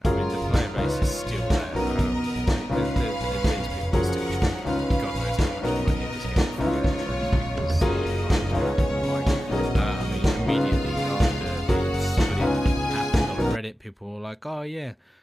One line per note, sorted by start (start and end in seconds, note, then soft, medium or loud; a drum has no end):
0.04 0.22 F#1 loud
0.04 0.77 F#3 medium
0.04 0.76 C#4 medium
0.04 0.77 F4 medium
0.04 0.78 G#4 medium
0.04 0.76 A#4 medium
0.04 0.78 A#4 medium
0.04 kick medium
0.04 closed hi-hat medium
0.29 open hi-hat medium
0.42 0.59 F#1 medium
0.42 closed hi-hat soft
0.53 kick loud
0.53 snare loud
0.53 closed hi-hat medium
0.76 0.95 C#2 loud
0.76 1.72 C#3 medium
0.76 1.73 G#3 medium
0.76 1.73 C#4 medium
0.76 1.73 D#4 medium
0.76 1.73 F4 medium
0.76 0.84 A#4 medium
0.76 1.73 C#5 medium
0.76 open hi-hat soft
0.85 1.77 B4 medium
0.90 closed hi-hat soft
1.02 kick medium
1.02 closed hi-hat soft
1.26 1.44 A#1 medium
1.26 open hi-hat medium
1.38 closed hi-hat soft
1.50 kick loud
1.50 snare medium
1.50 closed hi-hat medium
1.73 1.92 B1 medium
1.73 2.69 B2 medium
1.73 2.70 B3 medium
1.73 2.69 C#4 medium
1.73 2.69 D#4 medium
1.73 2.70 A#4 medium
1.73 2.71 A#4 medium
1.73 2.70 D#5 medium
1.73 open hi-hat medium
1.87 closed hi-hat soft
1.99 2.17 B1 loud
1.99 kick medium
1.99 closed hi-hat medium
2.24 open hi-hat medium
2.36 2.53 B1 medium
2.36 closed hi-hat soft
2.47 kick loud
2.47 snare loud
2.47 closed hi-hat medium
2.69 2.89 C#2 medium
2.69 3.90 C#3 medium
2.69 3.90 C#4 medium
2.69 3.91 C#4 medium
2.69 3.90 D#4 medium
2.69 3.91 F4 medium
2.69 3.90 B4 medium
2.69 3.91 B4 medium
2.69 3.91 F5 medium
2.69 open hi-hat soft
2.85 closed hi-hat soft
2.96 kick medium
2.96 closed hi-hat soft
3.20 3.38 B1 medium
3.20 open hi-hat medium
3.32 closed hi-hat soft
3.44 kick loud
3.44 snare loud
3.44 closed hi-hat medium
3.57 3.66 B1 medium
3.69 3.78 E1 medium
3.69 open hi-hat medium
3.81 3.90 F1 medium
3.81 closed hi-hat soft
3.93 4.11 F#1 loud
3.93 4.66 F3 medium
3.93 4.66 F#3 medium
3.93 4.64 C#4 medium
3.93 4.66 G#4 medium
3.93 4.65 A#4 medium
3.93 4.67 A#4 medium
3.93 4.64 F#5 medium
3.93 kick medium
3.93 closed hi-hat medium
4.18 open hi-hat medium
4.29 4.47 F#1 medium
4.29 closed hi-hat soft
4.42 kick loud
4.42 snare loud
4.42 closed hi-hat medium
4.65 4.84 C#2 loud
4.65 5.60 C#3 medium
4.65 5.61 C#4 medium
4.65 5.61 D#4 medium
4.65 5.61 F4 medium
4.65 5.61 B4 medium
4.65 5.62 B4 medium
4.65 5.61 F5 medium
4.65 open hi-hat soft
4.79 closed hi-hat soft
4.90 kick medium
4.90 closed hi-hat soft
5.15 5.32 A#1 medium
5.15 open hi-hat medium
5.26 closed hi-hat soft
5.38 kick loud
5.38 snare loud
5.38 closed hi-hat medium
5.62 5.81 B1 medium
5.62 6.57 B2 medium
5.62 6.58 B3 medium
5.62 6.57 C#4 medium
5.62 6.58 D#4 medium
5.62 6.58 A#4 medium
5.62 6.59 A#4 medium
5.62 6.58 D#5 medium
5.62 open hi-hat medium
5.76 closed hi-hat soft
5.88 6.05 B1 loud
5.88 kick medium
5.88 closed hi-hat medium
6.12 open hi-hat medium
6.24 6.42 B1 medium
6.24 closed hi-hat soft
6.36 kick loud
6.36 snare loud
6.36 closed hi-hat medium
6.58 6.78 C#2 loud
6.58 7.78 C#3 medium
6.58 7.78 G#3 medium
6.58 7.78 C#4 medium
6.58 7.79 D#4 medium
6.58 6.66 E4 medium
6.58 7.78 F4 medium
6.58 7.79 B4 medium
6.58 7.78 C#5 medium
6.58 open hi-hat medium
6.66 7.80 F4 medium
6.73 closed hi-hat soft
6.84 kick medium
6.84 snare soft
6.97 snare soft
7.09 7.26 B1 medium
7.21 high tom medium
7.33 kick loud
7.33 mid tom medium
7.45 7.54 B1 medium
7.57 7.66 E1 medium
7.57 floor tom medium
7.70 7.78 F1 medium
7.70 floor tom medium
7.80 7.99 F#1 loud
7.80 9.49 C#3 medium
7.80 8.54 F#3 medium
7.80 8.53 F#3 medium
7.80 8.54 A#3 medium
7.80 8.51 C#4 medium
7.80 8.52 D#4 medium
7.80 8.53 F4 medium
7.80 9.49 F4 medium
7.80 8.54 G#4 medium
7.80 8.54 A#4 medium
7.80 8.52 D#5 medium
7.80 kick loud
7.80 crash medium
8.06 8.23 F#1 medium
8.06 open hi-hat medium
8.18 closed hi-hat soft
8.30 kick loud
8.30 snare loud
8.30 closed hi-hat medium
8.42 8.56 F#1 loud
8.52 8.72 C#2 loud
8.52 9.48 C#3 medium
8.52 9.50 G#3 medium
8.52 11.66 B3 medium
8.52 9.48 C#4 medium
8.52 9.49 D#4 medium
8.52 9.49 F4 medium
8.52 8.60 A#4 medium
8.52 9.48 C#5 medium
8.52 open hi-hat medium
8.61 9.52 B4 medium
8.67 closed hi-hat soft
8.78 kick loud
8.78 closed hi-hat soft
8.90 8.99 C#2 medium
9.03 9.20 C#3 medium
9.03 open hi-hat medium
9.14 closed hi-hat soft
9.26 9.36 C#3 medium
9.26 kick loud
9.26 snare loud
9.26 closed hi-hat medium
9.49 9.63 B1 loud
9.49 10.45 B2 medium
9.49 10.47 D#3 medium
9.49 10.47 F#3 medium
9.49 10.45 B3 medium
9.49 10.45 C#4 medium
9.49 10.46 D#4 medium
9.49 10.47 F#4 medium
9.49 9.57 G#4 medium
9.49 10.47 A#4 medium
9.49 10.46 D#5 medium
9.49 open hi-hat medium
9.58 10.48 A#4 medium
9.63 9.72 A#1 medium
9.63 closed hi-hat soft
9.75 9.93 B1 loud
9.75 kick loud
9.75 closed hi-hat medium
10.00 10.17 B1 medium
10.00 open hi-hat medium
10.12 closed hi-hat soft
10.24 kick loud
10.24 snare loud
10.24 closed hi-hat medium
10.36 10.45 B1 medium
10.46 11.65 C#3 medium
10.46 12.39 C#3 medium
10.46 10.65 C#3 medium
10.46 11.68 G#3 medium
10.46 11.66 C#4 medium
10.46 11.66 D#4 medium
10.46 11.66 F4 medium
10.46 11.67 F4 medium
10.46 12.40 G#4 medium
10.46 10.54 A#4 medium
10.46 11.66 F5 medium
10.46 open hi-hat medium
10.55 11.70 B4 medium
10.61 closed hi-hat soft
10.72 kick medium
10.72 closed hi-hat soft
10.84 10.93 C#2 medium
10.97 11.14 C#3 medium
10.97 open hi-hat medium
11.08 closed hi-hat soft
11.20 11.38 C#2 medium
11.20 kick loud
11.20 snare loud
11.20 closed hi-hat medium
11.44 11.62 F1 medium
11.44 open hi-hat soft
11.57 closed hi-hat soft
11.68 11.87 F#1 loud
11.68 12.41 F#3 medium
11.68 12.41 A#3 medium
11.68 12.38 C#4 medium
11.68 12.40 F#4 medium
11.68 12.41 F#4 medium
11.68 12.41 G#4 medium
11.68 12.42 A#4 medium
11.68 12.40 F#5 medium
11.68 kick medium
11.68 closed hi-hat medium
11.93 12.10 F#1 loud
11.93 open hi-hat medium
12.06 closed hi-hat soft
12.17 kick loud
12.17 snare loud
12.17 closed hi-hat medium
12.29 12.42 F#1 loud
12.39 12.59 C#2 loud
12.39 13.35 C#3 medium
12.39 13.37 C#3 medium
12.39 13.37 G#3 medium
12.39 13.57 B3 medium
12.39 13.35 C#4 medium
12.39 13.36 D#4 medium
12.39 13.36 F4 medium
12.39 13.37 F4 medium
12.39 13.36 G#4 medium
12.39 13.37 B4 medium
12.39 13.36 G#5 medium
12.39 open hi-hat soft
12.54 closed hi-hat soft
12.66 kick loud
12.66 closed hi-hat medium
12.77 12.86 C#2 medium
12.89 13.07 C#3 medium
12.89 open hi-hat medium
13.01 closed hi-hat soft
13.14 13.23 C#3 medium
13.14 kick loud
13.14 snare loud
13.14 closed hi-hat medium
13.36 13.50 B1 medium
13.36 13.57 B2 medium
13.36 13.57 D#3 medium
13.36 13.57 F#3 medium
13.36 13.57 B3 medium
13.36 13.57 C#4 medium
13.36 13.57 D#4 medium
13.36 13.57 F#4 medium
13.36 13.57 A#4 medium
13.36 13.57 A#5 medium
13.36 open hi-hat medium
13.50 13.57 A#1 medium
13.50 closed hi-hat medium